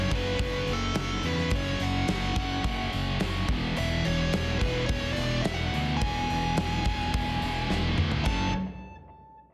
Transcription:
Already playing: distorted electric guitar F#2 C#3 F#3, lead electric guitar C#5
0.10 fingered electric bass F#1, distorted electric guitar F#2 C#3 F#3, kick, open hi-hat
0.15 lead electric guitar B4
0.38 fingered electric bass F#1, distorted electric guitar F#2 C#3 F#3, kick, open hi-hat
0.67 fingered electric bass F#1, open hi-hat
0.73 lead electric guitar A4
0.95 fingered electric bass F#1, distorted electric guitar F#2 C#3 F#3, snare, open hi-hat
1.00 lead electric guitar A4
1.23 fingered electric bass E2, distorted electric guitar F#2 C#3 F#3, lead electric guitar B4, open hi-hat
1.38 snare
1.50 fingered electric bass F#1, distorted electric guitar F#2 C#3 F#3, kick, open hi-hat
1.55 lead electric guitar C#5
1.80 fingered electric bass F#1, lead electric guitar F#5, open hi-hat
2.08 fingered electric bass F#1, distorted electric guitar F#2 C#3 F#3, snare, open hi-hat
2.36 fingered electric bass F#1, distorted electric guitar F#2 C#3 F#3, kick, open hi-hat
2.63 fingered electric bass F#1, distorted electric guitar F#2 C#3 F#3, kick, open hi-hat
2.93 fingered electric bass F#1, open hi-hat
3.20 fingered electric bass F#1, distorted electric guitar F#2 C#3 F#3, snare, open hi-hat
3.47 fingered electric bass E1, distorted electric guitar E2 B2 E3, kick, open hi-hat
3.76 fingered electric bass E1, distorted electric guitar E2 B2 E3, lead electric guitar E5, open hi-hat
4.05 fingered electric bass E1, lead electric guitar C#5, open hi-hat
4.32 fingered electric bass E1, distorted electric guitar E2 B2 E3, snare, open hi-hat
4.59 fingered electric bass E1, distorted electric guitar E2 B2 E3, lead electric guitar B4, kick, open hi-hat
4.86 fingered electric bass E1, distorted electric guitar E2 B2, lead electric guitar C#5, kick, open hi-hat
4.91 distorted electric guitar E3
5.13 lead electric guitar D5, open hi-hat
5.17 fingered electric bass E1
5.41 lead electric guitar E5, open hi-hat
5.45 fingered electric bass E1, distorted electric guitar E2 B2 E3, snare
5.54 lead electric guitar F#5
5.73 fingered electric bass D2, distorted electric guitar E2 B2 E3, open hi-hat
5.97 distorted electric guitar E2, lead electric guitar G#5
6.01 fingered electric bass E1, distorted electric guitar B2 E3, kick, open hi-hat
6.30 fingered electric bass E1, open hi-hat
6.57 fingered electric bass E1, distorted electric guitar E2 B2 E3, snare, open hi-hat
6.85 fingered electric bass E1, distorted electric guitar E2 B2 E3, kick, open hi-hat
7.00 snare
7.13 fingered electric bass E1, distorted electric guitar E2 B2 E3, kick, open hi-hat
7.42 fingered electric bass E1, open hi-hat
7.69 fingered electric bass E1, distorted electric guitar E2 B2 E3, snare
7.96 fingered electric bass D2, distorted electric guitar E2 B2 E3, mid tom
8.11 floor tom
8.25 fingered electric bass F#1, distorted electric guitar F#2 C#3 F#3, lead electric guitar A5, kick, crash

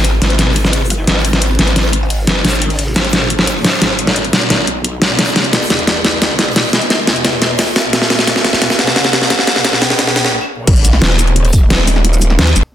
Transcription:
Already playing: wobble bass G#1
0.04 closed hi-hat
0.22 wobble bass G#1, snare, closed hi-hat
0.30 closed hi-hat
0.39 snare, closed hi-hat
0.56 closed hi-hat
0.65 snare
0.73 closed hi-hat
0.82 wobble bass G1
0.90 closed hi-hat
1.07 wobble bass G#1, snare, closed hi-hat
1.25 closed hi-hat
1.33 snare, closed hi-hat
1.42 closed hi-hat
1.59 wobble bass G#1, snare, closed hi-hat
1.67 closed hi-hat
1.76 snare, closed hi-hat
1.93 closed hi-hat
2.10 closed hi-hat
2.19 wobble bass G1
2.27 snare, closed hi-hat
2.45 wobble bass G#1, snare, closed hi-hat
2.62 closed hi-hat
2.70 closed hi-hat
2.79 closed hi-hat
2.96 wobble bass G#1, snare, closed hi-hat
3.04 closed hi-hat
3.13 snare, closed hi-hat
3.30 closed hi-hat
3.39 snare
3.47 closed hi-hat
3.65 snare, closed hi-hat
3.82 wobble bass G#1, snare, closed hi-hat
3.99 closed hi-hat
4.07 snare, closed hi-hat
4.16 closed hi-hat
4.25 closed hi-hat
4.33 snare, closed hi-hat
4.42 closed hi-hat
4.50 wobble bass G#1, snare, closed hi-hat
4.67 wobble bass B1, closed hi-hat
4.84 closed hi-hat
5.02 snare, closed hi-hat
5.19 wobble bass E1, snare, closed hi-hat
5.36 snare, closed hi-hat
5.45 closed hi-hat
5.53 snare, closed hi-hat
5.70 wobble bass E2, snare, closed hi-hat
5.79 closed hi-hat
5.87 snare, closed hi-hat
6.05 snare, closed hi-hat
6.22 snare, closed hi-hat
6.39 snare, closed hi-hat
6.56 wobble bass E1, snare, closed hi-hat
6.73 snare, closed hi-hat
6.82 closed hi-hat
6.90 snare, closed hi-hat
7.07 wobble bass E2, snare, closed hi-hat
7.16 closed hi-hat
7.25 snare, closed hi-hat
7.42 snare, closed hi-hat
7.59 snare, closed hi-hat
7.76 snare, closed hi-hat
7.93 wobble bass E1, snare, closed hi-hat
8.02 snare
8.10 snare, closed hi-hat
8.19 snare, closed hi-hat
8.27 snare, closed hi-hat
8.36 snare
8.44 wobble bass E2, snare, closed hi-hat
8.53 snare, closed hi-hat
8.62 snare, closed hi-hat
8.70 snare
8.79 snare, closed hi-hat
8.87 snare
8.96 snare, closed hi-hat
9.04 wobble bass D#2, snare
9.13 snare, closed hi-hat
9.22 snare
9.30 wobble bass E1, snare, closed hi-hat
9.39 snare
9.47 snare, closed hi-hat
9.56 snare, closed hi-hat
9.65 snare, closed hi-hat
9.73 snare
9.82 wobble bass B1, snare, closed hi-hat
9.90 snare, closed hi-hat
9.99 snare, closed hi-hat
10.07 snare
10.16 snare, closed hi-hat
10.25 snare
10.67 wobble bass G#1, kick, closed hi-hat, crash
10.76 shaker
10.85 wobble bass B1, closed hi-hat, shaker
10.93 snare
11.02 wobble bass D#1, snare, closed hi-hat
11.19 closed hi-hat, shaker
11.27 closed hi-hat
11.36 closed hi-hat
11.45 closed hi-hat
11.53 kick, closed hi-hat, shaker
11.70 snare, closed hi-hat
11.88 snare, open hi-hat, shaker
11.96 snare
12.05 closed hi-hat
12.13 shaker
12.22 closed hi-hat, shaker
12.30 snare
12.39 wobble bass D#2, snare, closed hi-hat
12.56 wobble bass F#1, closed hi-hat, shaker

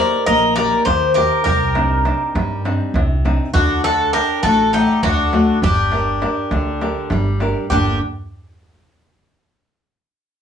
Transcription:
Already playing: nylon-string guitar A#3 D#4, bouzouki A#4 D5
0.00 nylon-string guitar G4 A#4
0.26 upright bass A#1, nylon-string guitar A#3, bouzouki A#4 D#5, darbuka tek
0.56 nylon-string guitar D#4 G4 A#4, bouzouki A#4 D5, darbuka tek
0.72 darbuka tek
0.85 upright bass D#2, nylon-string guitar D#3, bouzouki G4 C5, darbuka tek, darbuka dum
1.14 nylon-string guitar D#4 G4 A#4, bouzouki G4 A#4, darbuka tek
1.44 upright bass C2, nylon-string guitar C3, bouzouki G4 A#4, darbuka dum
1.60 darbuka tek
1.75 nylon-string guitar C4 D4 D#4, darbuka tek
2.05 nylon-string guitar C4 D4 D#4, darbuka tek
2.35 upright bass G2, nylon-string guitar G3, darbuka tek
2.65 nylon-string guitar C4 D4 D#4, darbuka tek
2.81 darbuka tek
2.94 upright bass C2, nylon-string guitar C3, darbuka tek, darbuka dum
3.25 nylon-string guitar C4 D4 D#4, darbuka tek
3.54 upright bass D2, nylon-string guitar D3, bouzouki D4 F#4, darbuka dum
3.69 darbuka tek
3.84 nylon-string guitar D4 F#5, bouzouki F#4 A4, darbuka tek
4.13 nylon-string guitar D4, bouzouki G4 A#4, darbuka tek
4.43 upright bass A1, nylon-string guitar A3, bouzouki F#4 A4, darbuka tek
4.73 nylon-string guitar A3 D5 F#5, bouzouki D#4 G4, darbuka tek
4.90 darbuka tek
5.03 upright bass D2, nylon-string guitar D3, bouzouki D4 F#4, darbuka tek, darbuka dum
5.33 nylon-string guitar A3 D4 F#4, darbuka tek
5.62 upright bass G1, nylon-string guitar G3, bouzouki D4 G4, darbuka dum
5.78 darbuka tek
5.92 nylon-string guitar D4 G4 A#4, darbuka tek
6.07 darbuka tek
6.22 nylon-string guitar D4 G4 A#4, darbuka tek
6.51 upright bass D2, nylon-string guitar D3, darbuka tek
6.67 darbuka tek
6.81 nylon-string guitar D4 G4 A#4, darbuka tek
6.95 darbuka tek
7.10 upright bass G1, nylon-string guitar G3, darbuka tek
7.40 nylon-string guitar D4 G4 A#4, darbuka tek
7.56 darbuka tek
7.70 upright bass G1, nylon-string guitar G2 D3 G3 A#3 D4, bouzouki D4 G4, darbuka dum

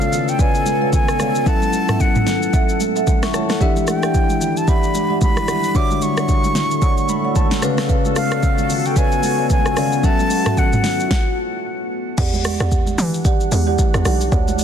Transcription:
Already playing: tine electric piano C#3 C#4 F4 B4 D5, ambient pad B3 F4 A4, flute F5
0.01 high conga, shaker
0.12 low conga, shaker
0.28 flute G5, shaker
0.39 marimba B4 C#5 D5 F5, flute G#5, kick, shaker
0.55 shaker
0.66 high conga, shaker
0.81 marimba B4 C#5 D5 F5, high conga
0.93 flute G#5, kick, high conga, low conga, shaker
1.08 cross-stick, shaker
1.19 marimba B4 C#5 D5 F5, cross-stick, high conga, low conga, shaker
1.35 shaker
1.46 tine electric piano F#3 C#4 E4 A4 F#5, ambient pad A3 E4, marimba A4 E5 F#5, flute A5, kick, shaker
1.62 high conga, shaker
1.73 high conga, shaker
1.88 marimba A4 E5 F#5, cross-stick, mid tom, shaker
2.00 flute F#5, kick, shaker
2.15 mid tom, high conga, shaker
2.26 snare, low conga, shaker
2.42 shaker
2.53 marimba A4 E5 F#5, kick, shaker
2.69 shaker
2.80 high conga, shaker
2.96 marimba A4 E5 F#5, shaker
3.07 kick, high conga, low conga, shaker
3.23 tine electric piano E5 C#6, cross-stick, snare, shaker
3.34 marimba A4 E5 F#5, tine electric piano C#5 A5, cross-stick, high conga, low conga, shaker
3.49 tine electric piano A4 F#5, cross-stick, snare, shaker
3.60 tine electric piano E3 D4 E4 G4 E5, ambient pad G3 D5, marimba G4 D5 E5 F#5, kick, shaker
3.76 high conga, shaker
3.87 flute G5, cross-stick, high conga, shaker
4.03 marimba G4 D5 E5 F#5, cross-stick, shaker
4.14 kick, shaker
4.29 high conga, shaker
4.41 low conga, shaker
4.57 flute A5, shaker
4.68 marimba G4 D5 E5 F#5, flute B5, kick, shaker
4.83 shaker
4.94 high conga, shaker
5.10 marimba G4 D5 E5 F#5, high conga
5.21 flute B5, kick, high conga, low conga, shaker
5.37 cross-stick, shaker
5.48 marimba G4 D5 E5 F#5, cross-stick, high conga, low conga, shaker
5.64 shaker
5.74 tine electric piano D3 D4 F#4 C#5 E5, ambient pad A3 F#4 A4, marimba C#5 D5 F#5, flute D6, kick, shaker
5.91 high conga, shaker
6.01 flute C#6, high conga, shaker
6.17 marimba C#5 D5 F#5, cross-stick, shaker
6.29 kick, shaker
6.44 high conga, shaker
6.55 snare, low conga, shaker
6.71 shaker
6.82 marimba C#5 D5 F#5, kick, shaker
6.97 shaker
7.09 tine electric piano B5, high conga, shaker
7.24 marimba C#5 D5 F#5, high conga
7.36 tine electric piano A5, kick, high conga, low conga, shaker
7.51 snare, shaker
7.62 tine electric piano C#3 C#4 B4 D5 F5, ambient pad B3 F4, marimba B4 C#5 D5 F5, cross-stick, high conga, low conga, shaker
7.78 cross-stick, snare, shaker
7.89 marimba B4 C#5 D5 F5, kick, shaker
8.05 high conga, shaker
8.16 flute F5, cross-stick, open hi-hat, high conga, shaker
8.31 marimba B4 C#5 D5 F5, cross-stick, shaker
8.43 kick, shaker
8.58 high conga, shaker
8.69 open hi-hat, low conga, shaker
8.85 flute G5, shaker
8.96 marimba B4 C#5 D5 F5, flute G#5, kick, shaker
9.12 shaker
9.23 open hi-hat, high conga, shaker
9.39 marimba B4 C#5 D5 F5, high conga
9.50 flute G#5, kick, high conga, low conga, shaker
9.66 cross-stick, shaker
9.76 tine electric piano C#3 C#4 B4 D5 F5, marimba B4 C#5 D5 F5, cross-stick, open hi-hat, high conga, low conga, shaker
9.92 shaker
10.03 tine electric piano F#3 C#4 A4 E5 F#5, marimba A4 E5 F#5, flute A5, kick, shaker
10.19 high conga, shaker
10.30 open hi-hat, high conga, shaker
10.46 marimba A4 E5 F#5, cross-stick, mid tom, shaker
10.57 flute F#5, kick, low conga, shaker
10.72 mid tom, high conga, shaker
10.84 snare, open hi-hat, low conga, shaker
11.00 shaker
11.11 kick, snare
12.18 log drum bass E2, ambient pad E3 G3 D4 F#5, marimba G4 D5 F#5, kick, crash, shaker
12.33 high conga, shaker
12.44 cross-stick, open hi-hat, high conga, shaker
12.60 log drum bass E2, marimba G4 D5 F#5, cross-stick, shaker
12.71 kick, shaker
12.86 high conga, shaker
12.98 log drum bass E3, open hi-hat, low conga, shaker
13.14 shaker
13.25 marimba G4 D5 F#5, kick, shaker
13.40 shaker
13.51 log drum bass E2, open hi-hat, high conga, shaker
13.67 marimba G4 D5 F#5, high conga
13.78 kick, high conga, low conga, shaker
13.94 log drum bass E2, cross-stick, shaker
14.05 log drum bass B1, marimba G4 D5 F#5, cross-stick, open hi-hat, high conga, low conga, shaker
14.21 shaker
14.32 log drum bass D2, ambient pad F#3 A3 F#4, marimba C#5 D5 F#5, kick, shaker
14.48 high conga, shaker
14.59 open hi-hat, high conga, shaker

